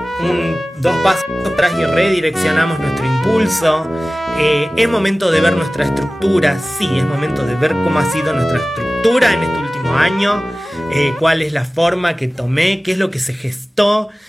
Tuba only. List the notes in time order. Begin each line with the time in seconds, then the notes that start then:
0.22 E2
0.85 E2
1.28 B1
1.73 E2
2.35 F#2
2.78 C#2
3.22 F#2
3.83 E2
4.27 B1
4.71 E2
5.33 F#2
5.76 C#2
6.20 F#2
6.83 F#2
7.27 C#2
7.70 F#2
8.33 E2
8.78 B1
9.22 E2
9.83 E2
10.29 B1
10.72 E2